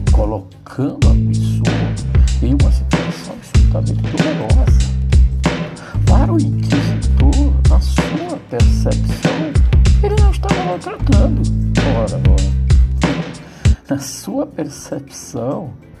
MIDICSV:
0, 0, Header, 1, 3, 480
1, 0, Start_track
1, 0, Key_signature, 0, "minor"
1, 0, Tempo, 631579
1, 776, Time_signature, 4, 2, 24, 8
1, 10451, End_track
2, 0, Start_track
2, 0, Title_t, "Upright bass"
2, 0, Program_c, 0, 32
2, 0, Note_on_c, 0, 31, 97
2, 191, Note_off_c, 0, 31, 0
2, 779, Note_on_c, 0, 33, 113
2, 1467, Note_off_c, 0, 33, 0
2, 1503, Note_on_c, 0, 36, 87
2, 2189, Note_off_c, 0, 36, 0
2, 2699, Note_on_c, 0, 33, 104
2, 3072, Note_off_c, 0, 33, 0
2, 3556, Note_on_c, 0, 36, 91
2, 4110, Note_off_c, 0, 36, 0
2, 4517, Note_on_c, 0, 32, 95
2, 4597, Note_off_c, 0, 32, 0
2, 4620, Note_on_c, 0, 33, 109
2, 5307, Note_off_c, 0, 33, 0
2, 5343, Note_on_c, 0, 36, 90
2, 6029, Note_off_c, 0, 36, 0
2, 6539, Note_on_c, 0, 33, 105
2, 6912, Note_off_c, 0, 33, 0
2, 7395, Note_on_c, 0, 36, 90
2, 7950, Note_off_c, 0, 36, 0
2, 8356, Note_on_c, 0, 32, 91
2, 8436, Note_off_c, 0, 32, 0
2, 8459, Note_on_c, 0, 33, 111
2, 9147, Note_off_c, 0, 33, 0
2, 9181, Note_on_c, 0, 36, 90
2, 9868, Note_off_c, 0, 36, 0
2, 10379, Note_on_c, 0, 33, 104
2, 10451, Note_off_c, 0, 33, 0
2, 10451, End_track
3, 0, Start_track
3, 0, Title_t, "Drums"
3, 53, Note_on_c, 9, 42, 57
3, 53, Note_on_c, 9, 82, 57
3, 56, Note_on_c, 9, 36, 92
3, 129, Note_off_c, 9, 42, 0
3, 129, Note_off_c, 9, 82, 0
3, 132, Note_off_c, 9, 36, 0
3, 775, Note_on_c, 9, 42, 97
3, 776, Note_on_c, 9, 36, 118
3, 851, Note_off_c, 9, 42, 0
3, 852, Note_off_c, 9, 36, 0
3, 1017, Note_on_c, 9, 82, 62
3, 1093, Note_off_c, 9, 82, 0
3, 1254, Note_on_c, 9, 42, 72
3, 1269, Note_on_c, 9, 38, 109
3, 1330, Note_off_c, 9, 42, 0
3, 1345, Note_off_c, 9, 38, 0
3, 1498, Note_on_c, 9, 82, 69
3, 1574, Note_off_c, 9, 82, 0
3, 1632, Note_on_c, 9, 36, 99
3, 1708, Note_off_c, 9, 36, 0
3, 1729, Note_on_c, 9, 42, 99
3, 1805, Note_off_c, 9, 42, 0
3, 1974, Note_on_c, 9, 42, 58
3, 1974, Note_on_c, 9, 82, 58
3, 1976, Note_on_c, 9, 36, 100
3, 2050, Note_off_c, 9, 42, 0
3, 2050, Note_off_c, 9, 82, 0
3, 2052, Note_off_c, 9, 36, 0
3, 2214, Note_on_c, 9, 42, 78
3, 2228, Note_on_c, 9, 38, 115
3, 2290, Note_off_c, 9, 42, 0
3, 2304, Note_off_c, 9, 38, 0
3, 2352, Note_on_c, 9, 38, 36
3, 2428, Note_off_c, 9, 38, 0
3, 2458, Note_on_c, 9, 82, 46
3, 2534, Note_off_c, 9, 82, 0
3, 2694, Note_on_c, 9, 42, 94
3, 2696, Note_on_c, 9, 36, 115
3, 2770, Note_off_c, 9, 42, 0
3, 2772, Note_off_c, 9, 36, 0
3, 2936, Note_on_c, 9, 82, 61
3, 3012, Note_off_c, 9, 82, 0
3, 3072, Note_on_c, 9, 38, 37
3, 3148, Note_off_c, 9, 38, 0
3, 3173, Note_on_c, 9, 42, 74
3, 3188, Note_on_c, 9, 38, 113
3, 3249, Note_off_c, 9, 42, 0
3, 3264, Note_off_c, 9, 38, 0
3, 3416, Note_on_c, 9, 82, 68
3, 3420, Note_on_c, 9, 36, 95
3, 3492, Note_off_c, 9, 82, 0
3, 3496, Note_off_c, 9, 36, 0
3, 3552, Note_on_c, 9, 36, 94
3, 3628, Note_off_c, 9, 36, 0
3, 3649, Note_on_c, 9, 42, 104
3, 3725, Note_off_c, 9, 42, 0
3, 3894, Note_on_c, 9, 42, 58
3, 3894, Note_on_c, 9, 82, 58
3, 3896, Note_on_c, 9, 36, 96
3, 3970, Note_off_c, 9, 42, 0
3, 3970, Note_off_c, 9, 82, 0
3, 3972, Note_off_c, 9, 36, 0
3, 4133, Note_on_c, 9, 42, 78
3, 4147, Note_on_c, 9, 38, 113
3, 4209, Note_off_c, 9, 42, 0
3, 4223, Note_off_c, 9, 38, 0
3, 4378, Note_on_c, 9, 82, 45
3, 4454, Note_off_c, 9, 82, 0
3, 4615, Note_on_c, 9, 42, 93
3, 4617, Note_on_c, 9, 36, 116
3, 4691, Note_off_c, 9, 42, 0
3, 4693, Note_off_c, 9, 36, 0
3, 4857, Note_on_c, 9, 82, 60
3, 4933, Note_off_c, 9, 82, 0
3, 5094, Note_on_c, 9, 42, 73
3, 5109, Note_on_c, 9, 38, 118
3, 5170, Note_off_c, 9, 42, 0
3, 5185, Note_off_c, 9, 38, 0
3, 5337, Note_on_c, 9, 82, 67
3, 5413, Note_off_c, 9, 82, 0
3, 5473, Note_on_c, 9, 36, 99
3, 5549, Note_off_c, 9, 36, 0
3, 5569, Note_on_c, 9, 42, 103
3, 5645, Note_off_c, 9, 42, 0
3, 5813, Note_on_c, 9, 42, 59
3, 5813, Note_on_c, 9, 82, 58
3, 5816, Note_on_c, 9, 36, 95
3, 5889, Note_off_c, 9, 42, 0
3, 5889, Note_off_c, 9, 82, 0
3, 5892, Note_off_c, 9, 36, 0
3, 6052, Note_on_c, 9, 42, 79
3, 6066, Note_on_c, 9, 38, 115
3, 6128, Note_off_c, 9, 42, 0
3, 6142, Note_off_c, 9, 38, 0
3, 6191, Note_on_c, 9, 38, 35
3, 6267, Note_off_c, 9, 38, 0
3, 6298, Note_on_c, 9, 82, 46
3, 6374, Note_off_c, 9, 82, 0
3, 6534, Note_on_c, 9, 42, 94
3, 6536, Note_on_c, 9, 36, 118
3, 6610, Note_off_c, 9, 42, 0
3, 6612, Note_off_c, 9, 36, 0
3, 6776, Note_on_c, 9, 42, 62
3, 6776, Note_on_c, 9, 82, 63
3, 6852, Note_off_c, 9, 42, 0
3, 6852, Note_off_c, 9, 82, 0
3, 6911, Note_on_c, 9, 38, 36
3, 6987, Note_off_c, 9, 38, 0
3, 7013, Note_on_c, 9, 42, 72
3, 7028, Note_on_c, 9, 38, 118
3, 7089, Note_off_c, 9, 42, 0
3, 7104, Note_off_c, 9, 38, 0
3, 7257, Note_on_c, 9, 82, 69
3, 7260, Note_on_c, 9, 36, 90
3, 7333, Note_off_c, 9, 82, 0
3, 7336, Note_off_c, 9, 36, 0
3, 7392, Note_on_c, 9, 36, 97
3, 7468, Note_off_c, 9, 36, 0
3, 7488, Note_on_c, 9, 42, 99
3, 7495, Note_on_c, 9, 36, 104
3, 7564, Note_off_c, 9, 42, 0
3, 7571, Note_off_c, 9, 36, 0
3, 7733, Note_on_c, 9, 42, 60
3, 7733, Note_on_c, 9, 82, 58
3, 7735, Note_on_c, 9, 36, 96
3, 7809, Note_off_c, 9, 42, 0
3, 7809, Note_off_c, 9, 82, 0
3, 7811, Note_off_c, 9, 36, 0
3, 7971, Note_on_c, 9, 42, 77
3, 7985, Note_on_c, 9, 38, 116
3, 8047, Note_off_c, 9, 42, 0
3, 8061, Note_off_c, 9, 38, 0
3, 8217, Note_on_c, 9, 82, 45
3, 8293, Note_off_c, 9, 82, 0
3, 8454, Note_on_c, 9, 42, 95
3, 8456, Note_on_c, 9, 36, 112
3, 8530, Note_off_c, 9, 42, 0
3, 8532, Note_off_c, 9, 36, 0
3, 8696, Note_on_c, 9, 82, 59
3, 8772, Note_off_c, 9, 82, 0
3, 8932, Note_on_c, 9, 42, 74
3, 8947, Note_on_c, 9, 38, 112
3, 9008, Note_off_c, 9, 42, 0
3, 9023, Note_off_c, 9, 38, 0
3, 9177, Note_on_c, 9, 82, 68
3, 9253, Note_off_c, 9, 82, 0
3, 9312, Note_on_c, 9, 36, 94
3, 9388, Note_off_c, 9, 36, 0
3, 9409, Note_on_c, 9, 42, 99
3, 9485, Note_off_c, 9, 42, 0
3, 9653, Note_on_c, 9, 42, 61
3, 9653, Note_on_c, 9, 82, 57
3, 9655, Note_on_c, 9, 36, 96
3, 9729, Note_off_c, 9, 42, 0
3, 9729, Note_off_c, 9, 82, 0
3, 9731, Note_off_c, 9, 36, 0
3, 9892, Note_on_c, 9, 42, 80
3, 9906, Note_on_c, 9, 38, 113
3, 9968, Note_off_c, 9, 42, 0
3, 9982, Note_off_c, 9, 38, 0
3, 10031, Note_on_c, 9, 38, 36
3, 10107, Note_off_c, 9, 38, 0
3, 10139, Note_on_c, 9, 82, 45
3, 10215, Note_off_c, 9, 82, 0
3, 10374, Note_on_c, 9, 42, 95
3, 10376, Note_on_c, 9, 36, 116
3, 10450, Note_off_c, 9, 42, 0
3, 10451, Note_off_c, 9, 36, 0
3, 10451, End_track
0, 0, End_of_file